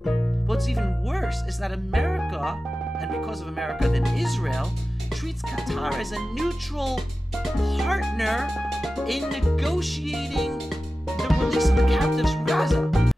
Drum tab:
CC |----------------|----------------|----------------|----------------|
HH |----------------|----------------|x-xxx-xxx-xxx-xx|x-xxx-xxx-xxx-xx|
SD |----------------|----------------|--r--------r---r|--r--------r---r|
BD |----------------|----------------|----------------|----------------|

CC |----------------|----------------|x---------------|
HH |x-xxx-xxx-xxx-xx|x-xxx-xxx-xxx-xx|--xxx-xxx-xxx-xx|
SD |--r--------r---r|--r--------r---r|--r---r---r-----|
BD |----------------|----------------|o---o---o---o---|